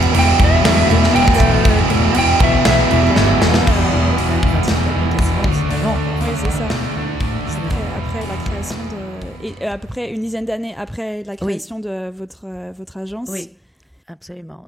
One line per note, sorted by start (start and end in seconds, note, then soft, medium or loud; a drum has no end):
0.00 0.15 E2 medium
0.00 0.15 B2 loud
0.00 0.16 E3 loud
0.14 0.30 E1 loud
0.14 0.41 E2 medium
0.14 0.41 B2 medium
0.14 0.42 E3 loud
0.14 crash medium
0.19 0.40 G5 loud
0.40 0.55 E1 medium
0.40 0.66 E2 loud
0.40 0.66 B2 loud
0.40 0.67 E3 loud
0.40 kick medium
0.40 crash medium
0.44 0.89 E5 loud
0.65 0.81 E1 loud
0.65 0.91 E2 medium
0.65 0.92 B2 loud
0.65 0.93 E3 loud
0.65 snare loud
0.65 crash medium
0.90 1.06 E1 loud
0.90 1.16 E2 medium
0.90 1.16 B2 loud
0.90 1.17 E3 loud
0.90 1.13 E5 medium
0.90 crash medium
1.04 snare soft
1.15 1.31 E1 loud
1.15 1.42 E2 medium
1.15 1.41 B2 loud
1.15 1.43 E3 loud
1.15 1.50 G5 medium
1.15 crash medium
1.28 kick medium
1.40 1.56 B1 medium
1.40 1.66 E2 medium
1.40 1.65 B2 loud
1.40 1.67 E3 loud
1.40 kick medium
1.40 crash medium
1.65 1.81 E1 loud
1.65 1.91 E2 loud
1.65 1.92 B2 loud
1.65 1.92 E3 loud
1.65 kick loud
1.65 crash medium
1.90 2.06 E1 medium
1.90 2.15 E2 medium
1.90 2.16 B2 medium
1.90 2.17 E3 medium
1.90 crash medium
2.14 2.32 E1 loud
2.14 2.41 E2 medium
2.14 2.42 B2 medium
2.14 2.43 E3 loud
2.14 crash medium
2.19 2.43 G5 loud
2.40 2.56 B1 medium
2.40 2.66 E2 loud
2.40 2.68 B2 loud
2.40 2.67 E5 loud
2.40 kick medium
2.40 crash medium
2.44 2.68 E3 loud
2.65 2.82 B1 loud
2.65 2.91 E2 medium
2.65 2.92 B2 medium
2.65 2.92 E3 medium
2.65 3.39 E5 medium
2.65 snare loud
2.65 crash medium
2.91 3.07 E1 medium
2.91 3.17 E2 medium
2.91 3.18 B2 medium
2.91 3.18 E3 loud
2.91 crash medium
3.16 3.32 G1 loud
3.16 3.42 E2 medium
3.16 3.43 B2 medium
3.16 3.44 E3 medium
3.16 snare medium
3.42 3.58 E1 medium
3.42 3.66 E2 medium
3.42 3.67 B2 medium
3.42 3.67 E3 loud
3.42 snare loud
3.54 snare loud
3.67 3.84 E1 medium
3.67 3.93 E2 medium
3.67 3.95 B2 loud
3.67 3.95 E3 loud
3.67 kick loud
3.67 crash loud
3.94 4.10 E1 medium
3.94 4.19 E2 medium
3.94 4.19 B2 medium
3.94 4.20 E3 medium
4.18 4.36 E1 medium
4.18 4.44 E2 medium
4.18 4.45 B2 loud
4.18 4.46 E3 medium
4.18 open hi-hat medium
4.43 4.59 E1 medium
4.43 4.69 E2 medium
4.43 4.70 B2 medium
4.43 kick medium
4.47 4.70 E3 medium
4.68 4.86 E1 medium
4.68 4.93 E2 loud
4.68 4.94 B2 loud
4.68 4.95 E3 loud
4.68 snare loud
4.68 open hi-hat medium
4.94 5.11 E1 medium
4.94 5.18 E2 medium
4.94 5.19 B2 medium
4.94 5.20 E3 medium
5.18 5.35 E1 loud
5.18 5.43 E2 medium
5.18 5.43 B2 medium
5.18 5.43 E3 loud
5.18 kick medium
5.18 open hi-hat medium
5.44 5.61 D2 medium
5.44 5.70 D3 medium
5.44 5.70 A3 loud
5.44 5.71 D4 loud
5.44 kick loud
5.70 5.86 D2 medium
5.70 5.95 D3 medium
5.70 5.96 A3 medium
5.70 5.97 D4 medium
5.70 open hi-hat soft
5.95 6.11 D2 medium
5.95 6.20 D3 medium
5.95 6.21 A3 medium
5.95 6.22 D4 medium
6.20 6.36 D2 medium
6.20 6.45 D3 medium
6.20 6.46 A3 loud
6.20 6.47 D4 loud
6.20 open hi-hat soft
6.45 6.62 D2 medium
6.45 6.71 D3 medium
6.45 6.71 A3 medium
6.45 6.72 D4 medium
6.45 kick medium
6.70 6.88 B2 medium
6.70 6.96 D3 medium
6.70 6.97 A3 medium
6.70 6.98 D4 medium
6.70 snare loud
6.70 open hi-hat soft
6.96 7.12 D2 medium
6.96 7.22 D3 medium
6.96 7.22 A3 medium
6.96 7.23 D4 medium
7.20 7.37 A2 medium
7.20 7.46 D3 medium
7.20 7.47 A3 medium
7.20 kick medium
7.20 open hi-hat soft
7.24 7.47 D4 medium
7.47 7.63 D2 medium
7.47 7.70 D3 medium
7.47 7.70 A3 medium
7.47 7.71 D4 loud
7.70 7.87 E1 medium
7.70 7.96 E2 loud
7.70 7.97 B2 loud
7.70 7.98 E3 loud
7.70 kick loud
7.70 open hi-hat soft
7.98 8.14 E1 medium
7.98 8.20 E2 medium
7.98 8.21 B2 medium
7.98 8.22 E3 medium
8.21 8.38 E1 medium
8.21 8.46 E2 medium
8.21 8.46 B2 loud
8.21 8.47 E3 loud
8.21 open hi-hat soft
8.46 8.63 E1 medium
8.46 8.71 E2 medium
8.46 8.71 B2 medium
8.46 8.72 E3 medium
8.46 kick medium
8.70 8.89 E1 medium
8.70 8.96 E2 medium
8.70 8.97 B2 medium
8.70 8.97 E3 loud
8.70 snare loud
8.70 open hi-hat medium
8.97 9.14 E1 medium
8.97 9.21 E2 medium
8.97 9.22 B2 medium
8.97 9.22 E3 medium
9.21 9.38 E1 loud
9.21 9.45 E2 medium
9.21 9.46 B2 medium
9.21 9.46 E3 loud
9.21 kick medium
9.21 open hi-hat medium
9.46 9.64 F#1 medium
9.46 9.71 E2 medium
9.46 9.71 B2 medium
9.46 9.71 E3 medium
9.46 snare soft
9.70 9.89 G1 medium
9.70 9.96 G2 medium
9.70 9.97 D3 medium
9.70 9.97 G3 medium
9.70 kick loud
9.70 open hi-hat soft
9.97 10.14 G1 medium
9.97 10.21 G2 medium
9.97 10.22 D3 medium
9.97 10.23 G3 medium
10.22 10.40 G1 medium
10.22 10.48 G2 medium
10.22 10.49 D3 medium
10.22 10.49 G3 loud
10.22 open hi-hat soft
10.47 10.64 G1 medium
10.47 10.72 G2 medium
10.47 10.73 D3 medium
10.47 10.73 G3 medium
10.47 kick medium
10.72 10.91 E2 medium
10.72 10.98 G2 medium
10.72 10.98 D3 medium
10.72 10.99 G3 medium
10.72 snare medium
10.85 snare soft
10.98 11.16 G1 medium
10.98 11.22 G2 medium
10.98 11.23 D3 medium
10.98 11.24 G3 medium
10.98 snare medium
11.11 snare medium
11.23 11.40 D2 medium
11.23 11.48 G2 medium
11.23 11.49 D3 medium
11.23 11.50 G3 loud
11.23 kick medium
11.23 snare medium
11.35 snare medium
11.48 11.66 G2 medium
11.48 11.73 G2 medium
11.48 11.73 D3 medium
11.48 11.74 G3 medium
11.48 snare medium
11.61 snare medium